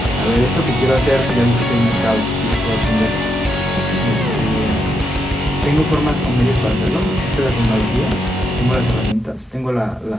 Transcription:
0.04 0.32 F#1 medium
0.04 0.99 F#2 medium
0.04 0.96 C#3 loud
0.04 0.97 F#3 loud
0.04 kick loud
0.04 crash medium
0.36 0.63 F#1 medium
0.36 kick medium
0.36 crash medium
0.66 0.94 F#1 medium
0.66 0.96 F#4 loud
0.66 0.98 F#5 loud
0.66 crash medium
0.97 1.25 F#1 medium
0.97 1.89 F#2 medium
0.97 1.89 C#3 medium
0.97 1.92 F#3 loud
0.97 1.20 E4 medium
0.97 1.23 E5 loud
0.97 kick medium
0.97 crash medium
1.22 1.28 C#4 medium
1.22 1.29 C#5 medium
1.28 1.56 F#1 loud
1.28 1.37 D4 medium
1.28 1.39 D5 medium
1.28 snare loud
1.28 crash loud
1.59 1.86 F#1 medium
1.59 2.18 C#4 medium
1.59 2.19 C#5 medium
1.59 crash medium
1.89 2.44 F#1 loud
1.89 2.51 F#2 medium
1.89 2.51 C#3 medium
1.89 2.53 F#3 medium
1.89 crash medium
2.22 crash medium
2.51 2.79 F#1 medium
2.51 3.43 F#2 medium
2.51 3.43 C#3 loud
2.51 3.43 F#3 loud
2.51 2.81 E4 medium
2.51 2.85 E5 loud
2.51 kick loud
2.51 crash medium
2.83 3.10 F#1 medium
2.83 3.41 D4 medium
2.83 3.46 D5 loud
2.83 kick medium
2.83 crash medium
3.14 3.41 F#1 medium
3.14 crash medium
3.44 3.72 F#1 medium
3.44 4.36 F#2 medium
3.44 4.37 C#3 medium
3.44 4.36 F#3 medium
3.44 4.35 C#4 medium
3.44 4.35 C#5 medium
3.44 kick loud
3.44 crash medium
3.76 4.03 F#1 loud
3.76 snare medium
3.93 snare medium
4.07 4.34 C#2 medium
4.07 high tom medium
4.23 high tom medium
4.37 4.65 F#1 loud
4.37 4.98 F#2 medium
4.37 4.98 C#3 medium
4.37 4.99 F#3 medium
4.37 mid tom medium
4.54 mid tom medium
4.69 4.96 F#1 medium
4.69 floor tom loud
4.85 floor tom medium
4.99 5.28 F#1 medium
4.99 7.15 F#2 medium
4.99 7.16 C#3 medium
4.99 7.17 F#3 medium
4.99 kick medium
4.99 crash loud
5.16 kick medium
5.31 5.59 F#1 medium
5.31 kick medium
5.47 kick medium
5.62 5.90 F#1 medium
5.62 kick medium
5.62 snare loud
5.62 open hi-hat medium
5.78 kick medium
5.93 6.21 F#1 medium
5.93 kick medium
6.09 kick medium
6.24 6.52 F#1 loud
6.24 kick medium
6.24 open hi-hat medium
6.40 kick medium
6.55 6.83 F#1 medium
6.55 6.85 F#2 medium
6.55 6.85 C#3 medium
6.55 6.89 F#3 medium
6.55 kick medium
6.71 kick medium
6.86 7.47 F#2 medium
6.86 7.15 F#2 medium
6.86 7.48 C#3 medium
6.86 7.51 F#3 medium
6.86 kick medium
6.86 snare loud
6.86 open hi-hat medium
7.02 kick medium
7.17 7.46 F#1 medium
7.17 7.47 F#2 medium
7.17 7.48 C#3 medium
7.17 7.51 F#3 medium
7.17 kick medium
7.34 kick medium
7.48 7.77 F#1 medium
7.48 9.12 F#2 medium
7.48 9.12 C#3 medium
7.48 9.12 F#3 medium
7.48 kick medium
7.48 open hi-hat medium
7.65 kick medium
7.80 8.08 F#1 medium
7.80 kick medium
7.96 kick medium
8.11 8.39 F#2 medium
8.11 kick medium
8.11 snare loud
8.11 open hi-hat medium
8.27 kick medium
8.43 8.71 F#1 medium
8.43 kick medium
8.58 kick medium
8.74 9.02 E1 medium
8.74 kick medium
8.74 open hi-hat medium
8.90 kick medium
9.04 9.12 F#1 medium
9.04 9.12 F#2 medium
9.04 9.12 C#3 medium
9.04 9.12 F#3 medium
9.04 kick medium

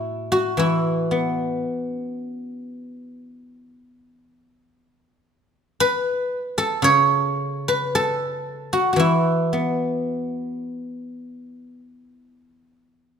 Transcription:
0.00 1.62 A2 medium
0.00 0.59 E4 medium
0.00 0.31 F#4 medium
0.00 0.63 A4 medium
0.00 0.19 B4 medium
0.32 2.75 F#4 medium
0.57 3.72 E3 medium
0.57 1.60 E4 medium
1.11 3.20 B3 soft
1.60 1.77 D#4 medium
1.77 1.95 D4 medium
1.95 3.20 C#4 medium
5.80 7.68 B4 loud
6.58 7.95 A4 medium
6.82 8.97 C#3 medium
6.82 8.75 C#5 loud
7.68 9.73 B4 medium
7.95 10.15 A4 medium
8.73 8.92 F#4 medium
8.93 12.35 E3 medium
8.93 11.36 F#4 medium
8.99 11.60 E4 medium
9.53 11.79 B3 soft

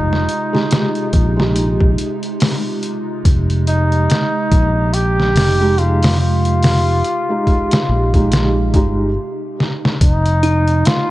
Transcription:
0.00 0.26 F1 medium
0.00 9.12 C3 medium
0.00 9.12 G#3 medium
0.00 1.98 D#4 medium
0.00 9.12 D#4 medium
0.00 3.21 F4 medium
0.13 snare soft
0.29 closed hi-hat medium
0.53 1.32 G#3 medium
0.53 1.33 D#4 medium
0.53 1.33 G4 medium
0.53 snare soft
0.71 snare loud
0.71 closed hi-hat medium
0.95 closed hi-hat soft
1.13 1.95 A#1 medium
1.13 kick medium
1.13 closed hi-hat medium
1.37 5.54 G#3 medium
1.37 5.55 D#4 medium
1.37 snare medium
1.41 5.56 G4 medium
1.56 closed hi-hat medium
1.80 kick medium
1.98 closed hi-hat medium
2.23 closed hi-hat soft
2.40 snare loud
2.40 open hi-hat medium
2.82 closed hi-hat medium
3.25 4.06 F1 medium
3.25 9.13 G4 medium
3.25 kick loud
3.25 closed hi-hat medium
3.50 closed hi-hat soft
3.67 4.95 D#4 loud
3.67 closed hi-hat medium
3.92 closed hi-hat soft
4.10 snare loud
4.10 closed hi-hat medium
4.51 5.33 A#1 loud
4.51 kick loud
4.51 closed hi-hat medium
4.94 5.80 G4 loud
4.94 closed hi-hat medium
5.20 snare soft
5.35 7.01 F1 medium
5.35 snare loud
5.35 open hi-hat medium
5.60 5.75 G#3 medium
5.60 5.76 D#4 medium
5.60 5.77 G4 medium
5.78 6.02 G#3 medium
5.78 6.02 D#4 medium
5.78 6.19 F4 loud
5.78 6.03 G4 medium
5.78 closed hi-hat medium
6.02 snare loud
6.02 open hi-hat medium
6.20 9.12 F4 loud
6.45 closed hi-hat medium
6.63 snare loud
6.63 open hi-hat medium
7.05 closed hi-hat medium
7.29 8.08 G#3 medium
7.29 8.09 D#4 medium
7.29 8.09 G4 medium
7.47 kick medium
7.47 closed hi-hat medium
7.72 snare medium
7.72 closed hi-hat medium
7.89 8.74 A#1 medium
8.14 8.71 G#3 medium
8.14 8.71 D#4 medium
8.14 8.72 G4 medium
8.14 kick medium
8.14 closed hi-hat medium
8.32 snare loud
8.32 closed hi-hat medium
8.74 9.16 G1 medium
8.74 9.08 G#3 medium
8.74 9.09 D#4 medium
8.74 9.09 G4 medium
8.74 kick medium
8.74 closed hi-hat medium
9.60 snare medium
9.85 snare medium
10.00 10.82 F1 medium
10.00 11.10 C3 medium
10.00 11.10 G#3 medium
10.00 11.10 D#4 medium
10.00 10.87 D#4 medium
10.00 11.10 F4 medium
10.00 kick loud
10.00 closed hi-hat loud
10.25 closed hi-hat soft
10.43 11.10 D#4 medium
10.43 closed hi-hat medium
10.68 closed hi-hat soft
10.85 11.10 F4 loud
10.85 snare loud
10.85 closed hi-hat medium

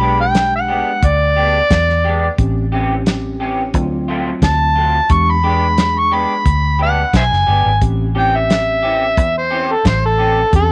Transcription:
0.00 0.81 B1 medium
0.00 1.02 G#3 medium
0.00 0.23 G#3 medium
0.00 0.22 B3 medium
0.00 1.02 D4 medium
0.00 0.22 D4 medium
0.00 0.22 G4 medium
0.00 1.02 G4 medium
0.00 0.19 B5 medium
0.21 0.53 G5 medium
0.35 snare loud
0.35 closed hi-hat medium
0.56 1.08 F#5 medium
0.68 0.91 G#3 medium
0.68 0.90 B3 soft
0.68 0.90 D4 medium
0.68 0.90 G4 medium
1.03 1.60 D2 medium
1.03 2.36 D5 loud
1.03 kick loud
1.03 closed hi-hat medium
1.36 1.59 G#3 medium
1.36 1.58 B3 medium
1.36 1.58 D4 medium
1.36 1.57 G4 medium
1.70 2.28 E2 medium
1.70 kick medium
1.70 snare loud
1.70 closed hi-hat medium
1.89 snare soft
2.04 2.27 G#3 medium
2.04 2.26 B3 medium
2.04 2.26 D4 medium
2.04 2.26 G4 medium
2.38 3.74 A1 medium
2.38 2.64 C4 medium
2.38 2.64 C#4 medium
2.38 2.64 G4 medium
2.38 kick loud
2.38 closed hi-hat medium
2.72 2.95 E3 medium
2.72 3.73 C4 medium
2.72 2.94 C4 medium
2.72 3.74 C#4 medium
2.72 2.94 C#4 medium
2.72 3.74 G4 medium
2.72 2.93 G4 medium
3.06 snare loud
3.06 closed hi-hat medium
3.40 3.63 E3 medium
3.40 3.62 C4 medium
3.40 3.62 C#4 medium
3.40 3.61 G4 medium
3.74 4.32 D2 medium
3.74 4.83 F#3 medium
3.74 4.83 C4 medium
3.74 4.83 F4 loud
3.74 kick loud
3.74 closed hi-hat medium
4.08 4.31 F#3 medium
4.08 4.30 A3 medium
4.08 4.30 C4 medium
4.08 4.29 F4 medium
4.42 4.99 D2 loud
4.42 5.13 A5 loud
4.42 kick medium
4.42 snare loud
4.42 closed hi-hat medium
4.76 4.98 F#3 medium
4.76 4.98 A3 medium
4.76 4.98 C4 medium
4.76 4.97 F4 medium
5.09 6.25 E2 medium
5.09 5.36 G#3 medium
5.09 5.36 D4 medium
5.09 5.36 G4 medium
5.09 5.32 C#6 medium
5.09 kick loud
5.09 closed hi-hat medium
5.31 6.00 B5 medium
5.44 6.46 G#3 medium
5.44 5.66 G#3 medium
5.44 5.66 B3 medium
5.44 6.46 D4 medium
5.44 5.66 D4 medium
5.44 5.65 G4 medium
5.44 6.46 G#4 medium
5.78 snare loud
5.78 closed hi-hat medium
5.99 6.15 C#6 medium
6.11 6.34 G#3 soft
6.11 6.34 B3 soft
6.11 6.33 D4 medium
6.11 6.33 G4 medium
6.11 6.79 B5 medium
6.46 7.03 D2 medium
6.46 kick loud
6.46 closed hi-hat medium
6.79 7.02 G#3 soft
6.79 7.02 B3 medium
6.79 7.01 D4 medium
6.79 7.01 G4 medium
6.79 7.14 F#5 medium
7.13 7.29 B1 medium
7.13 7.24 C5 medium
7.13 7.23 E5 medium
7.13 7.81 G#5 medium
7.13 kick medium
7.13 snare loud
7.13 closed hi-hat medium
7.32 7.46 F#1 medium
7.32 snare soft
7.47 7.64 G1 medium
7.47 7.70 G#3 medium
7.47 7.69 B3 medium
7.47 7.69 D4 medium
7.47 7.69 G4 medium
7.66 7.80 G#1 medium
7.81 9.17 A1 medium
7.81 8.08 C4 medium
7.81 8.08 C#4 medium
7.81 8.08 G4 medium
7.81 kick medium
7.81 closed hi-hat soft
8.15 8.38 E3 medium
8.15 9.17 C4 medium
8.15 8.37 C4 medium
8.15 9.17 C#4 medium
8.15 8.37 C#4 medium
8.15 8.37 G4 medium
8.15 9.17 G4 medium
8.15 8.38 G5 medium
8.36 9.34 E5 medium
8.50 snare loud
8.50 closed hi-hat medium
8.83 9.06 E3 soft
8.83 9.05 C4 soft
8.83 9.05 C#4 medium
8.83 9.04 G4 medium
9.17 9.75 E2 medium
9.17 kick loud
9.17 closed hi-hat medium
9.38 9.73 C5 medium
9.51 9.74 E3 medium
9.51 9.73 C4 medium
9.51 9.73 C#4 medium
9.51 9.72 G4 medium
9.72 9.86 A4 medium
9.85 10.43 A1 medium
9.85 10.03 C5 medium
9.85 kick medium
9.85 snare loud
9.85 closed hi-hat medium
10.06 10.53 A4 medium
10.18 10.41 E3 soft
10.18 10.41 C4 medium
10.18 10.41 C#4 medium
10.18 10.40 G4 medium
10.53 10.72 E2 medium
10.53 10.72 C4 medium
10.53 10.72 C#4 medium
10.53 10.72 G4 medium
10.53 10.72 A4 medium
10.53 kick loud
10.53 closed hi-hat medium

